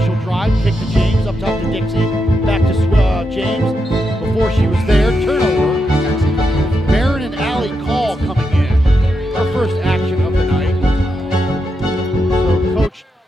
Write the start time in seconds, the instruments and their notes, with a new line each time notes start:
Already playing: viola section A3 E4, violin section C5, cymbal swell
0.05 timpani A2
0.11 timpani A2, cello section A2, viola section A3 E4, violin section C5
0.21 timpani A2
0.28 tuba A1, double bass section A1, timpani A2, cello section A2, viola section A3 C4, violin section A4
0.36 timpani A2
0.43 timpani A2, cello section A2, viola section A3 E4, violin section C5, taiko
0.50 timpani A2
0.58 timpani A2, violin section C5
0.62 double bass section A1, tuba A1, cello section A2, timpani A2, viola section A3 E4
0.72 timpani A2
0.77 timpani A2, cello section A2, viola section A3 C4, violin section A4
0.87 timpani A2
0.94 double bass section A1, tuba A1, cello section A2, timpani A2, french horn section E4, viola section A4, violin section C5 E5, taiko, impact
1.10 cello section A2, viola section A4, violin section C5 E5, taiko low-mid
1.44 cello section A2, viola section A4, violin section C5 E5
1.62 double bass section A1, tuba A1, cello section A2, trombone section E3 C4, viola section A4, violin section C5 E5
1.78 cello section A2, viola section A4, violin section A4 C5
1.94 tuba A1, double bass section A1, cello section A2, viola section A4, violin section E5
1.99 violin section C5
2.11 cello section A2, viola section A4, violin section C5 E5
2.26 tuba A1, double bass section A1, cello section A2, viola section A4, violin section A4 C5, taiko low-mid
2.42 cello section A2, viola section A4, violin section C5 E5, taiko
2.59 tuba A1, double bass section A1, cello section A2, trombone section E3 C4, viola section A4, taiko low-mid
2.63 violin section C5 E5
2.75 viola section A4, violin section A4, taiko low-mid
2.79 cello section A2, violin section C5
2.91 tuba A1, double bass section A1, cello section A2, french horn section C4, viola section A4, violin section C5 E5, taiko
3.08 cello section A2, viola section A4, violin section C5 E5, taiko low-mid
3.41 cello section A2, viola section A4, violin section C5 E5
3.58 tuba A1, double bass section A1, cello section A2, trombone section E3 C4, viola section A4, violin section C5 E5
3.74 cello section A2, viola section A4, violin section A4 C5
3.89 tuba A1, double bass section A1, cello section A2, french horn section A3, viola section A4, violin section C5 E5
4.06 cello section A2, viola section A4, violin section C5 E5
4.22 tuba A1, double bass section A1, cello section A2, viola section A4, violin section A4 C5, taiko low-mid
4.38 cello section A2, viola section A4, violin section C5 E5, taiko
4.55 tuba A1, double bass section A1, cello section A2, viola section A4, violin section C5 E5, taiko low-mid
4.59 trombone section E3 C4
4.72 cello section A2, viola section A4, violin section A4 C5, taiko low-mid
4.88 double bass section D2, tuba D2, cello section D2, french horn section F#4, viola section A4, violin section D5 F#5, taiko
5.05 cello section D2, viola section A4, violin section D5 F#5, taiko low-mid
5.38 cello section D2, viola section A4, violin section D5 F#5
5.55 double bass section D2, tuba D2, cello section D2, trombone section F#3 D4, viola section A4, violin section D5 F#5
5.72 cello section D2, viola section A4, violin section A4 D5
5.87 double bass section D2, tuba D2, french horn section E4, viola section A4, violin section F#5
5.91 cello section D2, violin section D5
6.03 viola section A4, violin section D5 F#5
6.08 cello section D2
6.20 double bass section D2, tuba D2, viola section A4, violin section A4 D5, taiko low-mid
6.25 cello section D2
6.36 viola section A4, violin section D5 F#5, taiko
6.40 cello section D2
6.54 double bass section D2, tuba D2, cello section D2, trombone section F#3 D4, viola section A4, violin section D5 F#5, taiko low-mid
6.70 cello section D2, viola section A4, violin section A4 D5, taiko low-mid
6.87 double bass section D2, tuba D2, cello section D2, french horn section D4, viola section A4, violin section D5 F#5, taiko
7.02 cello section D2, viola section A4, violin section D5 F#5, taiko low-mid
7.36 cello section D2, viola section A4, violin section D5 F#5
7.53 double bass section D2, tuba D2, cello section D2, trombone section F#3 D4, viola section A4, violin section D5 F#5
7.69 cello section D2, violin section A4 D5, viola section A4
7.85 double bass section D2, tuba D2, cello section D2, viola section A4, violin section D5 F#5
8.02 cello section D2, viola section A4, violin section D5 F#5
8.18 double bass section D2, tuba D2, cello section D2, violin section A4 D5, viola section A4, taiko low-mid
8.34 cello section D2, viola section A4, violin section D5 F#5, taiko mid
8.51 double bass section D2, cello section D2, tuba D2, trombone section F#3 D4, viola section A4, violin section D5 F#5, taiko low-mid
8.68 cello section D2, violin section A4 D5, viola section A4, taiko low
8.84 double bass section F#1, tuba F#1, cello section F#2, trombone section F#3 C#4, french horn section A4, viola section A4, violin section C#5 F#5, taiko
9.02 cello section F#2, viola section A4, violin section C#5 F#5, taiko low-mid
9.33 cello section F#2, viola section A4, violin section C#5 F#5
9.51 double bass section F#1, tuba F#1, cello section F#2, viola section A4, violin section C#5 F#5
9.66 cello section F#2, violin section A4 C#5, viola section A4
9.83 double bass section F#1, tuba F#1, cello section F#2, french horn section F#4, viola section A4, violin section C#5 F#5
9.98 cello section F#2, violin section C#5 F#5
10.02 viola section A4
10.16 double bass section F#1, tuba F#1, cello section F#2, violin section A4 C#5, viola section A4, taiko low-mid
10.33 cello section F#2, viola section A4, violin section C#5 F#5, taiko
10.49 double bass section F#1, tuba F#1, cello section F#2, viola section A4, violin section C#5 F#5, taiko low-mid
10.65 cello section F#2, violin section A4 C#5, viola section A4, taiko low-mid
10.81 tuba F#1, double bass section F#1, cello section F#2, french horn section C#4, viola section A4, violin section C#5 F#5, taiko
10.97 cello section F#2, viola section A4, violin section C#5 F#5, taiko low-mid
11.31 cello section F#2, viola section A4, violin section C#5 F#5
11.48 double bass section F#1, tuba F#1, cello section F#2, viola section A4, violin section C#5 F#5
11.63 cello section F#2, viola section A4, violin section A4 C#5
11.79 double bass section F#1, tuba F#1, cello section F#2, french horn section F#4, viola section A4, violin section C#5 F#5
11.97 cello section F#2, viola section A4, violin section C#5 F#5
12.13 double bass section F#1, tuba F#1, cello section F#2, violin section A4 C#5, viola section A4, taiko low-mid
12.29 cello section F#2, viola section A4, violin section C#5 F#5, taiko
12.46 double bass section F#1, tuba F#1, cello section F#2, viola section A4, violin section C#5 F#5, taiko low-mid
12.62 cello section F#2, viola section A4, violin section A4 C#5, taiko low-mid
12.78 double bass section C#2, tuba C#2, cello section C#3, trombone section C#4, french horn section E4, viola section G#4, violin section C#5 E5, taiko